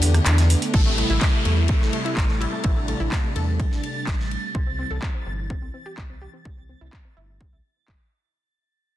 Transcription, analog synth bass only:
0.00 0.20 E2 medium
0.26 0.55 E2 medium
0.74 1.03 A1 loud
1.10 1.17 A1 medium
1.45 1.74 E2 loud
1.81 1.89 A1 medium
2.17 2.46 A1 medium
2.64 2.94 A1 loud
3.00 3.08 A1 medium
3.36 3.65 E2 loud
3.71 3.79 A1 medium
4.07 4.36 A1 medium
4.55 4.84 C2 loud
4.91 4.98 C2 medium
5.26 5.55 G1 loud
5.62 5.70 C2 medium
5.98 6.27 C2 medium
6.45 6.74 C2 medium
6.81 6.89 C2 medium
7.17 7.46 G1 loud
7.53 7.60 C2 medium
7.88 7.96 G1 medium

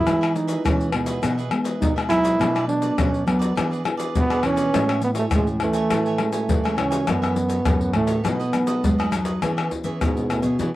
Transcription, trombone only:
0.00 0.38 E4 loud
0.36 0.65 D#4 medium
0.66 0.95 C#4 medium
0.93 1.52 B3 medium
1.81 1.94 D#4 medium
2.09 2.65 E4 loud
2.68 3.00 D4 loud
2.98 3.27 C#4 loud
3.27 3.82 B3 medium
4.19 4.48 B3 loud
4.47 5.04 C#4 loud
5.04 5.11 B3 medium
5.19 5.25 A3 medium
5.36 5.49 G#3 medium
5.63 6.32 A3 loud
6.34 6.81 A3 medium
6.79 7.09 C#4 loud
7.09 7.93 B3 medium
7.95 8.28 A3 medium
8.26 9.14 B3 medium
10.04 10.30 G#2 medium
10.31 10.46 A2 medium
10.45 10.76 B2 medium

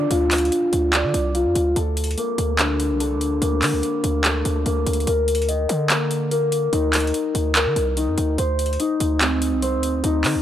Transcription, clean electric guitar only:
0.00 1.76 D4 medium
0.00 0.92 D5 medium
0.11 1.34 F4 medium
0.94 1.76 D5 medium
1.35 1.76 F4 medium
1.76 2.99 A4 loud
2.18 3.40 A#3 medium
2.59 5.07 D3 medium
3.00 4.23 A4 medium
3.42 4.65 A#3 loud
4.24 5.07 A4 medium
4.66 5.07 A#3 medium
5.07 6.30 A#4 medium
5.49 7.97 D#5 medium
5.90 8.38 A#3 medium
6.31 7.54 A#4 medium
6.73 7.96 D#4 medium
7.55 8.38 A#4 medium
7.97 8.38 D#4 medium
8.38 9.61 C5 loud
8.80 10.03 D#4 medium
9.21 10.42 C4 medium
9.62 10.42 C5 loud
10.04 10.42 D#4 medium

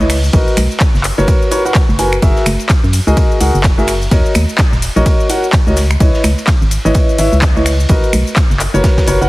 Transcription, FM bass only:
0.00 0.29 C#2 loud
0.33 0.44 B1 loud
0.57 0.67 B1 medium
0.94 1.11 F#1 loud
1.18 1.25 F#1 loud
1.89 2.18 F#1 medium
2.22 2.33 F#1 loud
2.46 2.56 F#1 loud
2.84 3.00 F#2 loud
3.07 3.14 C#2 loud
3.41 3.51 C#2 medium
3.54 4.07 F#1 medium
4.11 4.22 D#2 loud
4.35 4.45 D#2 loud
4.73 4.89 D#1 loud
4.96 5.03 A#1 loud
5.67 5.96 C#2 medium
6.00 6.11 C#2 loud
6.24 6.34 C#2 loud
6.61 6.78 G#1 loud
6.85 6.92 G#1 loud
7.19 7.29 G#1 medium
7.32 7.85 C#2 loud
7.89 8.00 B1 loud
8.13 8.23 B1 loud
8.50 8.67 F#1 loud
8.74 8.81 F#1 loud
9.08 9.18 F#1 loud
9.21 9.29 F#1 medium

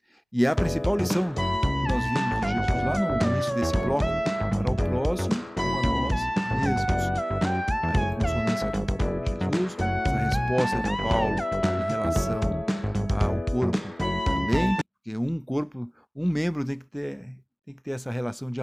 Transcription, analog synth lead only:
1.38 1.86 B5 loud
1.85 1.92 G#5 medium
1.90 2.42 A5 loud
2.43 2.97 F#5 loud
2.96 3.24 E5 medium
3.23 3.50 D5 medium
3.48 3.74 C#5 medium
3.74 3.86 C#5 medium
4.01 4.49 E5 medium
5.59 6.07 B5 loud
6.12 6.67 A5 loud
6.65 7.19 F#5 medium
7.17 7.45 E5 medium
7.44 7.72 G5 medium
7.70 7.96 A5 loud
7.97 8.08 G#5 medium
8.23 8.71 E5 medium
9.81 10.35 F#5 loud
10.34 10.61 G#5 loud
10.59 10.85 A5 loud
10.86 11.24 B5 loud
11.24 11.39 A5 loud
11.38 12.95 E5 medium
14.01 14.49 B5 loud
14.54 14.82 A5 loud

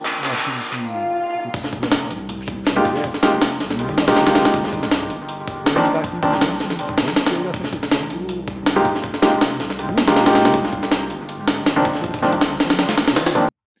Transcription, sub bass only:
1.54 1.81 F1 loud
1.83 2.12 F1 medium
2.10 2.84 C2 medium
3.33 3.62 F1 medium
3.60 3.96 C2 medium
3.98 4.07 C2 loud
4.35 4.52 F1 medium
4.54 4.81 C2 loud
4.83 5.11 C2 medium
5.10 5.84 G1 medium
6.33 6.62 C2 medium
6.60 6.96 G1 medium
6.98 7.15 G1 medium
7.16 7.33 G1 loud
7.35 7.52 G1 medium
7.54 7.81 F1 loud
7.83 8.12 F1 medium
8.10 8.84 C2 medium
9.33 9.62 F1 medium
9.60 9.96 C2 medium
9.98 10.07 C2 loud
10.35 10.52 F1 medium
10.54 10.81 C2 loud
10.83 11.12 C2 medium
11.10 11.84 G1 medium
12.33 12.62 C2 medium
12.60 12.99 G1 medium
12.98 13.07 D#2 loud
13.45 13.49 C2 medium

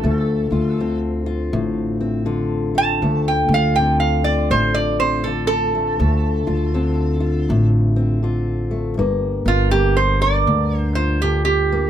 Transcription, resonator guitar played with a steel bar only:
0.00 0.99 A4 medium
2.78 3.26 A5 loud
3.28 3.52 G5 medium
3.54 3.77 F5 medium
3.76 3.99 G5 medium
4.00 4.25 F5 medium
4.24 4.49 D5 medium
4.51 4.75 C5 medium
4.74 4.99 D5 medium
5.00 5.24 C5 medium
5.24 5.46 A4 medium
5.47 7.68 A4 loud
9.48 9.71 F4 loud
9.71 9.96 G4 medium
9.97 10.21 C5 medium
10.22 10.79 D5 loud
10.79 10.94 C5 loud
10.95 11.20 C5 medium
11.22 11.44 G4 medium
11.45 11.90 G4 medium

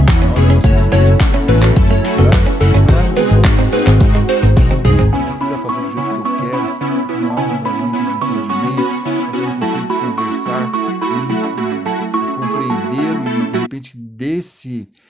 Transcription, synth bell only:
5.13 5.42 G#5 medium
5.41 5.70 B5 medium
5.69 6.24 C#6 medium
6.25 6.51 C#6 medium
6.53 7.05 B5 medium
7.30 7.37 A5 medium
7.37 7.66 G#5 medium
7.65 8.23 B5 medium
8.22 8.47 C#6 medium
8.50 8.76 C#6 medium
8.78 9.30 B5 medium
9.62 9.88 A5 medium
9.90 10.18 B5 medium
10.18 10.72 C#6 loud
10.74 11.02 C#6 medium
11.01 11.54 B5 medium
11.86 11.99 A5 medium
12.14 12.72 C#6 loud
12.70 13.67 A5 medium

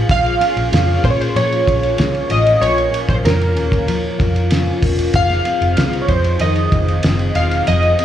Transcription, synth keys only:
0.11 1.01 F5 loud
1.05 1.08 C5 loud
1.10 1.18 C#5 medium
1.21 1.36 C5 medium
1.36 2.33 C#5 loud
2.31 2.63 D#5 loud
2.61 3.10 C#5 loud
3.09 3.16 C5 medium
3.25 4.16 A#4 medium
5.16 5.99 F5 loud
6.02 6.09 C#5 medium
6.09 6.42 C5 medium
6.41 7.38 D#5 loud
7.36 7.65 F5 medium
7.68 8.04 D#5 loud

